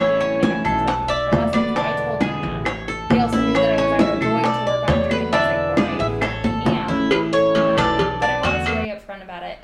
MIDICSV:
0, 0, Header, 1, 8, 480
1, 0, Start_track
1, 0, Key_signature, 3, "major"
1, 0, Tempo, 444774
1, 1910, Time_signature, 4, 2, 24, 8
1, 9553, End_track
2, 0, Start_track
2, 0, Title_t, "Cuban tres"
2, 0, Program_c, 0, 25
2, 0, Note_on_c, 0, 73, 82
2, 464, Note_off_c, 0, 73, 0
2, 469, Note_on_c, 0, 80, 86
2, 940, Note_off_c, 0, 80, 0
2, 945, Note_on_c, 0, 78, 96
2, 1010, Note_off_c, 0, 78, 0
2, 1169, Note_on_c, 0, 76, 96
2, 1646, Note_off_c, 0, 76, 0
2, 1650, Note_on_c, 0, 74, 83
2, 2106, Note_off_c, 0, 74, 0
2, 3838, Note_on_c, 0, 73, 96
2, 4282, Note_off_c, 0, 73, 0
2, 4321, Note_on_c, 0, 76, 98
2, 4764, Note_off_c, 0, 76, 0
2, 4807, Note_on_c, 0, 74, 92
2, 5281, Note_off_c, 0, 74, 0
2, 5286, Note_on_c, 0, 73, 73
2, 5514, Note_on_c, 0, 71, 87
2, 5526, Note_off_c, 0, 73, 0
2, 5579, Note_off_c, 0, 71, 0
2, 5748, Note_on_c, 0, 76, 100
2, 6231, Note_off_c, 0, 76, 0
2, 6235, Note_on_c, 0, 74, 80
2, 6470, Note_off_c, 0, 74, 0
2, 6474, Note_on_c, 0, 76, 87
2, 6539, Note_off_c, 0, 76, 0
2, 6719, Note_on_c, 0, 69, 75
2, 7392, Note_off_c, 0, 69, 0
2, 7680, Note_on_c, 0, 71, 88
2, 7744, Note_off_c, 0, 71, 0
2, 7908, Note_on_c, 0, 73, 100
2, 8396, Note_off_c, 0, 73, 0
2, 8400, Note_on_c, 0, 74, 110
2, 8841, Note_off_c, 0, 74, 0
2, 9116, Note_on_c, 0, 78, 89
2, 9553, Note_off_c, 0, 78, 0
2, 9553, End_track
3, 0, Start_track
3, 0, Title_t, "Marimba"
3, 0, Program_c, 1, 12
3, 7680, Note_on_c, 1, 64, 64
3, 7786, Note_off_c, 1, 64, 0
3, 7913, Note_on_c, 1, 69, 77
3, 8358, Note_off_c, 1, 69, 0
3, 8383, Note_on_c, 1, 71, 83
3, 8832, Note_off_c, 1, 71, 0
3, 9102, Note_on_c, 1, 74, 84
3, 9551, Note_off_c, 1, 74, 0
3, 9553, End_track
4, 0, Start_track
4, 0, Title_t, "Cuban tres"
4, 0, Program_c, 2, 25
4, 0, Note_on_c, 2, 64, 65
4, 207, Note_off_c, 2, 64, 0
4, 221, Note_on_c, 2, 61, 79
4, 690, Note_off_c, 2, 61, 0
4, 699, Note_on_c, 2, 69, 69
4, 1170, Note_off_c, 2, 69, 0
4, 1181, Note_on_c, 2, 74, 66
4, 1651, Note_off_c, 2, 74, 0
4, 1661, Note_on_c, 2, 71, 64
4, 1898, Note_off_c, 2, 71, 0
4, 1905, Note_on_c, 2, 62, 78
4, 2374, Note_off_c, 2, 62, 0
4, 2388, Note_on_c, 2, 68, 59
4, 2855, Note_off_c, 2, 68, 0
4, 2873, Note_on_c, 2, 73, 74
4, 3105, Note_off_c, 2, 73, 0
4, 3109, Note_on_c, 2, 69, 65
4, 3576, Note_off_c, 2, 69, 0
4, 3589, Note_on_c, 2, 64, 76
4, 4056, Note_off_c, 2, 64, 0
4, 4079, Note_on_c, 2, 61, 91
4, 4542, Note_off_c, 2, 61, 0
4, 4553, Note_on_c, 2, 69, 71
4, 5018, Note_off_c, 2, 69, 0
4, 5036, Note_on_c, 2, 74, 63
4, 5500, Note_off_c, 2, 74, 0
4, 5516, Note_on_c, 2, 71, 70
4, 5747, Note_off_c, 2, 71, 0
4, 5759, Note_on_c, 2, 62, 82
4, 6221, Note_off_c, 2, 62, 0
4, 6240, Note_on_c, 2, 68, 61
4, 6702, Note_off_c, 2, 68, 0
4, 6715, Note_on_c, 2, 73, 69
4, 6946, Note_off_c, 2, 73, 0
4, 6951, Note_on_c, 2, 69, 65
4, 7417, Note_off_c, 2, 69, 0
4, 7428, Note_on_c, 2, 64, 70
4, 7663, Note_off_c, 2, 64, 0
4, 7911, Note_on_c, 2, 73, 81
4, 8376, Note_off_c, 2, 73, 0
4, 8393, Note_on_c, 2, 69, 75
4, 8857, Note_off_c, 2, 69, 0
4, 8870, Note_on_c, 2, 62, 81
4, 9103, Note_off_c, 2, 62, 0
4, 9113, Note_on_c, 2, 66, 68
4, 9553, Note_off_c, 2, 66, 0
4, 9553, End_track
5, 0, Start_track
5, 0, Title_t, "Steel-string acoustic guitar"
5, 0, Program_c, 3, 25
5, 0, Note_on_c, 3, 52, 67
5, 0, Note_on_c, 3, 57, 75
5, 0, Note_on_c, 3, 61, 69
5, 0, Note_on_c, 3, 64, 76
5, 439, Note_off_c, 3, 52, 0
5, 449, Note_off_c, 3, 57, 0
5, 451, Note_off_c, 3, 61, 0
5, 452, Note_on_c, 3, 52, 69
5, 459, Note_off_c, 3, 64, 0
5, 462, Note_on_c, 3, 57, 70
5, 464, Note_on_c, 3, 61, 72
5, 469, Note_on_c, 3, 64, 82
5, 931, Note_off_c, 3, 52, 0
5, 931, Note_off_c, 3, 57, 0
5, 937, Note_off_c, 3, 61, 0
5, 940, Note_off_c, 3, 64, 0
5, 1421, Note_on_c, 3, 50, 50
5, 1428, Note_on_c, 3, 57, 50
5, 1435, Note_on_c, 3, 59, 58
5, 1439, Note_on_c, 3, 66, 53
5, 1646, Note_off_c, 3, 66, 0
5, 1652, Note_off_c, 3, 59, 0
5, 1656, Note_off_c, 3, 50, 0
5, 1659, Note_off_c, 3, 57, 0
5, 1659, Note_on_c, 3, 66, 60
5, 1665, Note_on_c, 3, 59, 61
5, 1672, Note_on_c, 3, 57, 56
5, 1680, Note_on_c, 3, 50, 53
5, 1887, Note_off_c, 3, 50, 0
5, 1893, Note_off_c, 3, 59, 0
5, 1895, Note_off_c, 3, 66, 0
5, 1895, Note_on_c, 3, 47, 79
5, 1899, Note_on_c, 3, 50, 72
5, 1901, Note_off_c, 3, 57, 0
5, 1905, Note_on_c, 3, 56, 76
5, 1906, Note_on_c, 3, 59, 70
5, 1911, Note_on_c, 3, 64, 75
5, 2363, Note_off_c, 3, 47, 0
5, 2366, Note_off_c, 3, 50, 0
5, 2373, Note_off_c, 3, 56, 0
5, 2374, Note_off_c, 3, 59, 0
5, 2376, Note_on_c, 3, 47, 75
5, 2379, Note_on_c, 3, 50, 70
5, 2381, Note_off_c, 3, 64, 0
5, 2386, Note_on_c, 3, 56, 69
5, 2387, Note_on_c, 3, 59, 71
5, 2393, Note_on_c, 3, 64, 68
5, 2854, Note_off_c, 3, 47, 0
5, 2855, Note_off_c, 3, 50, 0
5, 2856, Note_off_c, 3, 64, 0
5, 2859, Note_off_c, 3, 56, 0
5, 2860, Note_off_c, 3, 59, 0
5, 3336, Note_on_c, 3, 52, 49
5, 3344, Note_on_c, 3, 57, 56
5, 3352, Note_on_c, 3, 61, 52
5, 3354, Note_on_c, 3, 64, 53
5, 3572, Note_off_c, 3, 64, 0
5, 3574, Note_off_c, 3, 52, 0
5, 3578, Note_off_c, 3, 57, 0
5, 3580, Note_off_c, 3, 61, 0
5, 3585, Note_on_c, 3, 64, 63
5, 3593, Note_on_c, 3, 61, 63
5, 3602, Note_on_c, 3, 57, 48
5, 3819, Note_off_c, 3, 64, 0
5, 3822, Note_off_c, 3, 57, 0
5, 3823, Note_off_c, 3, 61, 0
5, 3831, Note_on_c, 3, 52, 72
5, 3835, Note_on_c, 3, 57, 72
5, 3841, Note_on_c, 3, 61, 76
5, 3844, Note_on_c, 3, 64, 85
5, 4300, Note_off_c, 3, 52, 0
5, 4301, Note_off_c, 3, 57, 0
5, 4307, Note_off_c, 3, 61, 0
5, 4309, Note_off_c, 3, 64, 0
5, 4312, Note_on_c, 3, 52, 70
5, 4314, Note_on_c, 3, 57, 78
5, 4322, Note_on_c, 3, 61, 76
5, 4330, Note_on_c, 3, 64, 82
5, 4783, Note_off_c, 3, 52, 0
5, 4784, Note_off_c, 3, 57, 0
5, 4788, Note_off_c, 3, 61, 0
5, 4792, Note_off_c, 3, 64, 0
5, 5269, Note_on_c, 3, 50, 52
5, 5276, Note_on_c, 3, 57, 52
5, 5279, Note_on_c, 3, 59, 48
5, 5286, Note_on_c, 3, 66, 61
5, 5494, Note_off_c, 3, 66, 0
5, 5501, Note_off_c, 3, 50, 0
5, 5501, Note_off_c, 3, 59, 0
5, 5505, Note_off_c, 3, 57, 0
5, 5507, Note_on_c, 3, 66, 61
5, 5514, Note_on_c, 3, 59, 60
5, 5518, Note_on_c, 3, 57, 53
5, 5528, Note_on_c, 3, 50, 58
5, 5740, Note_off_c, 3, 66, 0
5, 5741, Note_off_c, 3, 50, 0
5, 5744, Note_off_c, 3, 59, 0
5, 5746, Note_off_c, 3, 57, 0
5, 5749, Note_on_c, 3, 47, 71
5, 5754, Note_on_c, 3, 50, 74
5, 5761, Note_on_c, 3, 56, 74
5, 5763, Note_on_c, 3, 59, 72
5, 5766, Note_on_c, 3, 64, 75
5, 6215, Note_off_c, 3, 47, 0
5, 6224, Note_off_c, 3, 50, 0
5, 6225, Note_off_c, 3, 56, 0
5, 6228, Note_off_c, 3, 59, 0
5, 6228, Note_on_c, 3, 47, 73
5, 6230, Note_off_c, 3, 64, 0
5, 6236, Note_on_c, 3, 50, 66
5, 6238, Note_on_c, 3, 56, 76
5, 6241, Note_on_c, 3, 59, 74
5, 6248, Note_on_c, 3, 64, 84
5, 6701, Note_off_c, 3, 47, 0
5, 6705, Note_off_c, 3, 50, 0
5, 6706, Note_off_c, 3, 56, 0
5, 6707, Note_off_c, 3, 59, 0
5, 6707, Note_off_c, 3, 64, 0
5, 7189, Note_on_c, 3, 52, 46
5, 7198, Note_on_c, 3, 57, 48
5, 7201, Note_on_c, 3, 61, 59
5, 7207, Note_on_c, 3, 64, 60
5, 7410, Note_off_c, 3, 64, 0
5, 7421, Note_off_c, 3, 52, 0
5, 7421, Note_off_c, 3, 61, 0
5, 7423, Note_on_c, 3, 64, 65
5, 7425, Note_off_c, 3, 57, 0
5, 7434, Note_on_c, 3, 61, 64
5, 7442, Note_on_c, 3, 57, 53
5, 7658, Note_off_c, 3, 64, 0
5, 7663, Note_off_c, 3, 61, 0
5, 7667, Note_off_c, 3, 57, 0
5, 7670, Note_on_c, 3, 52, 71
5, 7678, Note_on_c, 3, 57, 72
5, 7681, Note_on_c, 3, 61, 68
5, 7689, Note_on_c, 3, 64, 77
5, 8132, Note_off_c, 3, 52, 0
5, 8135, Note_off_c, 3, 57, 0
5, 8143, Note_off_c, 3, 61, 0
5, 8145, Note_on_c, 3, 52, 78
5, 8148, Note_on_c, 3, 57, 76
5, 8150, Note_off_c, 3, 64, 0
5, 8156, Note_on_c, 3, 61, 77
5, 8161, Note_on_c, 3, 64, 87
5, 8614, Note_off_c, 3, 57, 0
5, 8617, Note_off_c, 3, 52, 0
5, 8623, Note_off_c, 3, 61, 0
5, 8626, Note_off_c, 3, 64, 0
5, 9107, Note_on_c, 3, 50, 55
5, 9112, Note_on_c, 3, 57, 55
5, 9121, Note_on_c, 3, 59, 55
5, 9124, Note_on_c, 3, 66, 55
5, 9328, Note_off_c, 3, 66, 0
5, 9335, Note_off_c, 3, 59, 0
5, 9338, Note_off_c, 3, 50, 0
5, 9341, Note_off_c, 3, 57, 0
5, 9341, Note_on_c, 3, 66, 68
5, 9348, Note_on_c, 3, 59, 58
5, 9357, Note_on_c, 3, 57, 60
5, 9359, Note_on_c, 3, 50, 54
5, 9553, Note_off_c, 3, 50, 0
5, 9553, Note_off_c, 3, 57, 0
5, 9553, Note_off_c, 3, 59, 0
5, 9553, Note_off_c, 3, 66, 0
5, 9553, End_track
6, 0, Start_track
6, 0, Title_t, "Upright bass"
6, 0, Program_c, 4, 32
6, 0, Note_on_c, 4, 33, 92
6, 637, Note_off_c, 4, 33, 0
6, 696, Note_on_c, 4, 35, 89
6, 1380, Note_off_c, 4, 35, 0
6, 1419, Note_on_c, 4, 40, 84
6, 2559, Note_off_c, 4, 40, 0
6, 2621, Note_on_c, 4, 33, 97
6, 3304, Note_off_c, 4, 33, 0
6, 3344, Note_on_c, 4, 33, 87
6, 4481, Note_off_c, 4, 33, 0
6, 4543, Note_on_c, 4, 35, 90
6, 5225, Note_off_c, 4, 35, 0
6, 5266, Note_on_c, 4, 40, 90
6, 6402, Note_off_c, 4, 40, 0
6, 6464, Note_on_c, 4, 33, 98
6, 6914, Note_off_c, 4, 33, 0
6, 6949, Note_on_c, 4, 32, 74
6, 7173, Note_off_c, 4, 32, 0
6, 7178, Note_on_c, 4, 33, 89
6, 8316, Note_off_c, 4, 33, 0
6, 8382, Note_on_c, 4, 35, 90
6, 9062, Note_off_c, 4, 35, 0
6, 9106, Note_on_c, 4, 40, 84
6, 9553, Note_off_c, 4, 40, 0
6, 9553, End_track
7, 0, Start_track
7, 0, Title_t, "Muted steel-string acoustic guitar strokes"
7, 941, Note_on_c, 9, 29, 50
7, 1049, Note_off_c, 9, 29, 0
7, 2863, Note_on_c, 9, 29, 55
7, 2971, Note_off_c, 9, 29, 0
7, 4797, Note_on_c, 9, 29, 64
7, 4905, Note_off_c, 9, 29, 0
7, 6712, Note_on_c, 9, 29, 63
7, 6820, Note_off_c, 9, 29, 0
7, 8622, Note_on_c, 9, 29, 62
7, 8730, Note_off_c, 9, 29, 0
7, 9553, End_track
8, 0, Start_track
8, 0, Title_t, "Drums"
8, 227, Note_on_c, 9, 63, 36
8, 335, Note_off_c, 9, 63, 0
8, 460, Note_on_c, 9, 60, 58
8, 465, Note_on_c, 9, 63, 92
8, 568, Note_off_c, 9, 60, 0
8, 573, Note_off_c, 9, 63, 0
8, 699, Note_on_c, 9, 75, 60
8, 708, Note_on_c, 9, 63, 35
8, 807, Note_off_c, 9, 75, 0
8, 816, Note_off_c, 9, 63, 0
8, 950, Note_on_c, 9, 63, 33
8, 952, Note_on_c, 9, 60, 63
8, 1058, Note_off_c, 9, 63, 0
8, 1060, Note_off_c, 9, 60, 0
8, 1194, Note_on_c, 9, 63, 31
8, 1302, Note_off_c, 9, 63, 0
8, 1432, Note_on_c, 9, 60, 60
8, 1432, Note_on_c, 9, 61, 75
8, 1432, Note_on_c, 9, 63, 81
8, 1540, Note_off_c, 9, 60, 0
8, 1540, Note_off_c, 9, 61, 0
8, 1540, Note_off_c, 9, 63, 0
8, 1663, Note_on_c, 9, 75, 66
8, 1672, Note_on_c, 9, 63, 81
8, 1771, Note_off_c, 9, 75, 0
8, 1780, Note_off_c, 9, 63, 0
8, 1900, Note_on_c, 9, 60, 62
8, 1912, Note_on_c, 9, 63, 33
8, 2008, Note_off_c, 9, 60, 0
8, 2020, Note_off_c, 9, 63, 0
8, 2155, Note_on_c, 9, 63, 33
8, 2262, Note_off_c, 9, 63, 0
8, 2381, Note_on_c, 9, 60, 59
8, 2386, Note_on_c, 9, 63, 58
8, 2386, Note_on_c, 9, 75, 63
8, 2489, Note_off_c, 9, 60, 0
8, 2494, Note_off_c, 9, 63, 0
8, 2494, Note_off_c, 9, 75, 0
8, 2629, Note_on_c, 9, 60, 36
8, 2635, Note_on_c, 9, 63, 34
8, 2737, Note_off_c, 9, 60, 0
8, 2743, Note_off_c, 9, 63, 0
8, 2863, Note_on_c, 9, 75, 74
8, 2872, Note_on_c, 9, 60, 58
8, 2872, Note_on_c, 9, 63, 36
8, 2971, Note_off_c, 9, 75, 0
8, 2980, Note_off_c, 9, 60, 0
8, 2980, Note_off_c, 9, 63, 0
8, 3110, Note_on_c, 9, 60, 34
8, 3110, Note_on_c, 9, 63, 31
8, 3218, Note_off_c, 9, 60, 0
8, 3218, Note_off_c, 9, 63, 0
8, 3351, Note_on_c, 9, 60, 63
8, 3351, Note_on_c, 9, 61, 77
8, 3353, Note_on_c, 9, 63, 78
8, 3459, Note_off_c, 9, 60, 0
8, 3459, Note_off_c, 9, 61, 0
8, 3461, Note_off_c, 9, 63, 0
8, 3592, Note_on_c, 9, 63, 78
8, 3595, Note_on_c, 9, 60, 31
8, 3699, Note_off_c, 9, 63, 0
8, 3703, Note_off_c, 9, 60, 0
8, 3828, Note_on_c, 9, 75, 73
8, 3830, Note_on_c, 9, 63, 36
8, 3832, Note_on_c, 9, 60, 61
8, 3936, Note_off_c, 9, 75, 0
8, 3937, Note_off_c, 9, 63, 0
8, 3940, Note_off_c, 9, 60, 0
8, 4070, Note_on_c, 9, 63, 34
8, 4178, Note_off_c, 9, 63, 0
8, 4307, Note_on_c, 9, 60, 63
8, 4309, Note_on_c, 9, 63, 93
8, 4415, Note_off_c, 9, 60, 0
8, 4417, Note_off_c, 9, 63, 0
8, 4542, Note_on_c, 9, 75, 64
8, 4552, Note_on_c, 9, 63, 33
8, 4650, Note_off_c, 9, 75, 0
8, 4660, Note_off_c, 9, 63, 0
8, 4788, Note_on_c, 9, 60, 65
8, 4791, Note_on_c, 9, 63, 33
8, 4896, Note_off_c, 9, 60, 0
8, 4899, Note_off_c, 9, 63, 0
8, 5032, Note_on_c, 9, 63, 34
8, 5140, Note_off_c, 9, 63, 0
8, 5265, Note_on_c, 9, 60, 71
8, 5265, Note_on_c, 9, 61, 79
8, 5270, Note_on_c, 9, 63, 89
8, 5372, Note_off_c, 9, 60, 0
8, 5372, Note_off_c, 9, 61, 0
8, 5378, Note_off_c, 9, 63, 0
8, 5503, Note_on_c, 9, 75, 60
8, 5513, Note_on_c, 9, 63, 74
8, 5611, Note_off_c, 9, 75, 0
8, 5620, Note_off_c, 9, 63, 0
8, 5751, Note_on_c, 9, 60, 67
8, 5758, Note_on_c, 9, 63, 35
8, 5859, Note_off_c, 9, 60, 0
8, 5866, Note_off_c, 9, 63, 0
8, 5998, Note_on_c, 9, 63, 36
8, 6106, Note_off_c, 9, 63, 0
8, 6228, Note_on_c, 9, 60, 69
8, 6228, Note_on_c, 9, 75, 59
8, 6234, Note_on_c, 9, 63, 62
8, 6335, Note_off_c, 9, 60, 0
8, 6336, Note_off_c, 9, 75, 0
8, 6342, Note_off_c, 9, 63, 0
8, 6467, Note_on_c, 9, 60, 35
8, 6468, Note_on_c, 9, 63, 35
8, 6575, Note_off_c, 9, 60, 0
8, 6576, Note_off_c, 9, 63, 0
8, 6705, Note_on_c, 9, 75, 71
8, 6710, Note_on_c, 9, 60, 61
8, 6712, Note_on_c, 9, 63, 37
8, 6813, Note_off_c, 9, 75, 0
8, 6818, Note_off_c, 9, 60, 0
8, 6820, Note_off_c, 9, 63, 0
8, 6950, Note_on_c, 9, 60, 35
8, 6950, Note_on_c, 9, 63, 87
8, 7057, Note_off_c, 9, 60, 0
8, 7058, Note_off_c, 9, 63, 0
8, 7190, Note_on_c, 9, 60, 66
8, 7190, Note_on_c, 9, 61, 77
8, 7193, Note_on_c, 9, 64, 66
8, 7298, Note_off_c, 9, 60, 0
8, 7298, Note_off_c, 9, 61, 0
8, 7301, Note_off_c, 9, 64, 0
8, 7432, Note_on_c, 9, 60, 34
8, 7438, Note_on_c, 9, 64, 79
8, 7540, Note_off_c, 9, 60, 0
8, 7546, Note_off_c, 9, 64, 0
8, 7671, Note_on_c, 9, 56, 104
8, 7674, Note_on_c, 9, 75, 77
8, 7677, Note_on_c, 9, 63, 35
8, 7779, Note_off_c, 9, 56, 0
8, 7781, Note_off_c, 9, 75, 0
8, 7785, Note_off_c, 9, 63, 0
8, 7919, Note_on_c, 9, 63, 36
8, 8027, Note_off_c, 9, 63, 0
8, 8148, Note_on_c, 9, 56, 77
8, 8156, Note_on_c, 9, 63, 65
8, 8256, Note_off_c, 9, 56, 0
8, 8264, Note_off_c, 9, 63, 0
8, 8391, Note_on_c, 9, 75, 60
8, 8392, Note_on_c, 9, 56, 78
8, 8392, Note_on_c, 9, 63, 39
8, 8392, Note_on_c, 9, 64, 88
8, 8499, Note_off_c, 9, 75, 0
8, 8500, Note_off_c, 9, 56, 0
8, 8500, Note_off_c, 9, 63, 0
8, 8500, Note_off_c, 9, 64, 0
8, 8624, Note_on_c, 9, 56, 98
8, 8632, Note_on_c, 9, 63, 35
8, 8632, Note_on_c, 9, 64, 78
8, 8732, Note_off_c, 9, 56, 0
8, 8740, Note_off_c, 9, 63, 0
8, 8740, Note_off_c, 9, 64, 0
8, 8870, Note_on_c, 9, 63, 36
8, 8978, Note_off_c, 9, 63, 0
8, 9102, Note_on_c, 9, 56, 71
8, 9104, Note_on_c, 9, 63, 34
8, 9210, Note_off_c, 9, 56, 0
8, 9212, Note_off_c, 9, 63, 0
8, 9345, Note_on_c, 9, 56, 66
8, 9351, Note_on_c, 9, 75, 75
8, 9453, Note_off_c, 9, 56, 0
8, 9459, Note_off_c, 9, 75, 0
8, 9553, End_track
0, 0, End_of_file